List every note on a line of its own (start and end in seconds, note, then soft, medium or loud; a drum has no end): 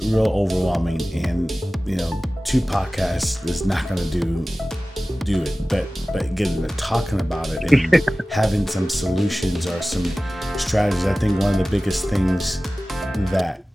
0.00 0.09 G1 medium
0.00 open hi-hat loud
0.13 0.21 G1 medium
0.13 0.20 E5 medium
0.25 0.32 A4 medium
0.25 kick loud
0.50 0.59 G1 medium
0.50 0.60 E5 medium
0.50 open hi-hat loud
0.63 0.71 G1 medium
0.63 0.69 G4 medium
0.75 kick loud
0.88 0.94 E5 medium
1.00 1.08 G1 medium
1.00 1.06 A4 medium
1.00 open hi-hat loud
1.12 1.21 D2 medium
1.24 1.35 E5 medium
1.24 kick loud
1.37 1.43 G4 medium
1.49 1.58 G1 medium
1.49 1.53 A4 medium
1.49 open hi-hat loud
1.62 1.70 G2 medium
1.62 1.71 A4 medium
1.74 1.81 A4 medium
1.74 kick loud
1.99 2.08 F1 medium
1.99 2.06 B4 medium
1.99 open hi-hat loud
2.12 2.20 G1 medium
2.12 2.21 A5 loud
2.24 kick loud
2.36 2.43 E5 medium
2.48 2.57 E1 medium
2.48 2.55 A4 medium
2.48 open hi-hat loud
2.61 2.69 E1 medium
2.73 2.83 A4 medium
2.73 kick loud
2.73 clap loud
2.86 2.92 G4 medium
2.98 3.07 E1 medium
2.98 open hi-hat loud
3.11 3.19 B1 medium
3.11 3.17 E5 medium
3.23 3.29 A4 medium
3.23 kick loud
3.36 clap soft
3.48 3.56 E1 medium
3.48 3.58 A4 medium
3.48 open hi-hat loud
3.60 3.69 E1 medium
3.60 3.67 G4 medium
3.72 kick loud
3.72 clap loud
3.85 3.91 E5 medium
3.97 4.06 E1 medium
3.97 4.04 A4 medium
3.97 open hi-hat medium
4.10 4.18 E1 medium
4.22 4.32 A4 medium
4.22 kick loud
4.35 4.41 G4 medium
4.47 4.56 E1 medium
4.47 open hi-hat loud
4.59 4.68 E1 medium
4.59 4.66 E5 medium
4.71 4.78 A4 medium
4.71 kick loud
4.71 clap loud
4.96 5.05 E1 medium
4.96 5.06 A4 medium
4.96 open hi-hat loud
5.09 5.17 B1 medium
5.09 5.15 G4 medium
5.21 kick loud
5.34 5.40 E5 medium
5.34 clap soft
5.46 5.55 E1 medium
5.46 5.53 A4 medium
5.46 open hi-hat medium
5.59 5.67 E1 medium
5.71 5.81 A4 medium
5.71 kick loud
5.71 clap loud
5.83 5.90 G4 medium
5.95 6.04 E1 medium
5.95 open hi-hat medium
6.08 6.17 E1 medium
6.08 6.15 E5 medium
6.20 6.27 A4 medium
6.20 kick loud
6.45 6.54 E1 medium
6.45 6.55 A4 medium
6.45 open hi-hat medium
6.58 6.66 E1 medium
6.58 6.64 G4 medium
6.70 kick loud
6.70 clap loud
6.83 6.89 E5 medium
6.95 7.03 E1 medium
6.95 7.01 A4 medium
6.95 open hi-hat loud
7.07 7.16 B1 medium
7.19 7.30 A4 medium
7.19 kick loud
7.32 7.39 G4 medium
7.32 clap soft
7.44 7.53 E1 medium
7.44 open hi-hat medium
7.57 7.65 E1 medium
7.57 7.63 E5 medium
7.69 7.76 A4 medium
7.69 kick loud
7.69 clap loud
7.94 8.03 E1 medium
7.94 8.04 A4 medium
7.94 open hi-hat medium
8.07 8.15 E1 medium
8.07 8.13 G4 medium
8.31 8.38 E5 medium
8.43 8.52 E1 medium
8.43 8.50 A4 medium
8.43 open hi-hat loud
8.56 8.64 E1 medium
8.68 8.78 A4 medium
8.68 clap loud
8.81 8.87 G4 medium
8.93 9.02 E1 medium
8.93 open hi-hat loud
9.06 9.14 B1 medium
9.06 9.12 E5 medium
9.18 9.24 A4 medium
9.18 snare medium
9.30 snare medium
9.42 9.51 E1 medium
9.42 9.53 A4 medium
9.42 open hi-hat medium
9.55 9.64 E2 medium
9.55 9.62 G4 medium
9.55 snare medium
9.67 snare medium
9.67 clap loud
9.80 9.86 E5 medium
9.92 10.01 E1 medium
9.92 9.99 A4 medium
9.92 snare medium
9.92 open hi-hat medium
10.05 10.13 E1 medium
10.05 snare medium
10.05 open hi-hat medium
10.17 10.88 F3 medium
10.17 10.88 C4 medium
10.17 10.88 A4 medium
10.17 10.24 A4 medium
10.17 10.88 C5 medium
10.17 kick loud
10.17 closed hi-hat medium
10.30 closed hi-hat soft
10.42 10.51 F1 medium
10.42 10.48 A4 medium
10.42 open hi-hat loud
10.55 10.63 F1 medium
10.55 10.61 G4 medium
10.55 closed hi-hat soft
10.67 kick loud
10.67 clap loud
10.67 closed hi-hat medium
10.79 10.86 E5 medium
10.79 closed hi-hat soft
10.91 11.00 F1 medium
10.91 12.12 F3 medium
10.91 12.12 C4 medium
10.91 12.12 A4 medium
10.91 10.98 A4 medium
10.91 12.12 C5 medium
10.91 open hi-hat loud
11.04 11.12 C2 medium
11.04 closed hi-hat soft
11.16 11.23 A4 medium
11.16 kick loud
11.16 closed hi-hat medium
11.29 11.35 G4 medium
11.29 clap soft
11.29 closed hi-hat soft
11.41 11.50 F1 medium
11.41 open hi-hat loud
11.54 11.62 F1 medium
11.54 11.60 E5 medium
11.54 closed hi-hat soft
11.66 11.72 A4 medium
11.66 kick loud
11.66 clap loud
11.66 closed hi-hat medium
11.79 closed hi-hat soft
11.91 11.99 F1 medium
11.91 11.97 A4 medium
11.91 open hi-hat loud
12.03 12.12 F1 medium
12.03 12.10 G4 medium
12.03 closed hi-hat soft
12.15 12.30 F3 medium
12.15 12.30 C4 medium
12.15 12.30 A4 medium
12.15 12.30 C5 medium
12.15 kick loud
12.15 closed hi-hat medium
12.28 12.34 E5 medium
12.28 closed hi-hat soft
12.40 12.49 F1 medium
12.40 12.47 A4 medium
12.40 open hi-hat loud
12.53 12.61 F1 medium
12.53 closed hi-hat soft
12.65 12.72 A4 medium
12.65 kick loud
12.65 clap loud
12.65 closed hi-hat medium
12.78 12.84 G4 medium
12.78 closed hi-hat soft
12.90 12.99 F1 medium
12.90 13.41 F3 medium
12.90 13.41 C4 medium
12.90 13.41 A4 medium
12.90 13.41 C5 loud
12.90 open hi-hat loud
13.02 13.11 C2 medium
13.02 13.09 E5 medium
13.02 closed hi-hat soft
13.14 13.21 A4 medium
13.14 kick loud
13.14 closed hi-hat medium
13.27 clap soft
13.27 closed hi-hat soft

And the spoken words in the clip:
real overwhelming, and you know two podcasts is not going to do do it, but but getting to talking about it and having some solutions or some strategies. I think one of the biggest things that